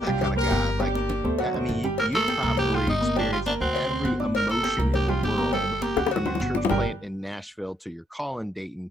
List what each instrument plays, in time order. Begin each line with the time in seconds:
0.07 upright bass C2, grand piano G3 G4 G5, horn section D4 F4, cowbell, high conga
0.21 horn section D#4 G4, cowbell, high conga, low conga
0.35 grand piano A#3 A#4 C5, horn section G4 A#4, high conga
0.50 upright bass G1, grand piano G3 G4 G5, cowbell, high conga
0.66 high conga
0.80 grand piano G3 G4 G5, horn section D4 G4, cowbell, high conga
0.95 grand piano A#3 A#4 D5, high conga
1.09 cowbell, low conga
1.24 upright bass D2, grand piano A3 A4 C5, high conga
1.38 grand piano F#3 F#4 F#5, horn section D4 F#4, cowbell
1.54 grand piano A3 A4 C5, low conga
1.69 upright bass G1, cowbell, low conga
1.84 grand piano G3 G4 G5, low conga
1.98 tenor saxophone A#4, cowbell, high conga
2.13 grand piano A#3 A#4 A#5, tenor saxophone A4, cowbell, high conga
2.28 grand piano G4 G5 G6, cowbell, high conga
2.43 upright bass C2, grand piano A#3 A#4 A#5, cowbell, high conga
2.57 tenor saxophone G4, cowbell, high conga, low conga
2.72 grand piano G3 G4 G5, tenor saxophone F4, high conga
2.87 upright bass G1, tenor saxophone D#4, cowbell, high conga
3.01 grand piano A#3 A#4 A#5, high conga
3.16 grand piano G3 G4 G5, tenor saxophone D4, cowbell, high conga
3.32 tenor saxophone F4, high conga
3.46 grand piano A#3 A#4 A#5, tenor saxophone D4, cowbell, high conga
3.60 upright bass D2, tenor saxophone C4, grand piano F#4 F#5 F#6, high conga
3.76 cowbell, high conga
3.90 grand piano C4 C5 C6, high conga
4.04 upright bass G1, grand piano F#4 F#5 F#6, cowbell, high conga
4.20 grand piano D4 D5 D6, high conga
4.35 tenor saxophone A#4, cowbell
4.48 grand piano A#3 A#4 A#5, tenor saxophone A4, cowbell
4.63 grand piano G4 G5 G6, cowbell, high conga
4.78 upright bass C2, grand piano A#3 A#4 A#5, cowbell, high conga
4.94 tenor saxophone G4, cowbell, high conga, low conga
5.08 grand piano G3 G4 G5, tenor saxophone F4, high conga, low conga
5.23 upright bass G1, tenor saxophone G4, cowbell, high conga
5.37 grand piano A#3 A#4 A#5, high conga
5.52 grand piano G3 G4 G5, tenor saxophone A4, cowbell, high conga
5.67 high conga
5.82 grand piano A#3 A#4 A#5, tenor saxophone G4, cowbell, high conga
5.96 upright bass D2, grand piano F#4 F#5 F#6, high bongo, high conga
6.07 high bongo
6.11 tenor saxophone F#4, cowbell, high conga
6.16 low bongo
6.25 grand piano C4 C5 C6, low bongo, high conga
6.35 low bongo
6.40 upright bass G1, grand piano F#4 F#5 F#6, cowbell, high conga
6.55 grand piano D4 D5 D6, low bongo, high conga
6.65 low bongo
6.69 upright bass G1, grand piano G3 D4 G4 A#4 D5 G5, tenor saxophone A#4, low bongo, low conga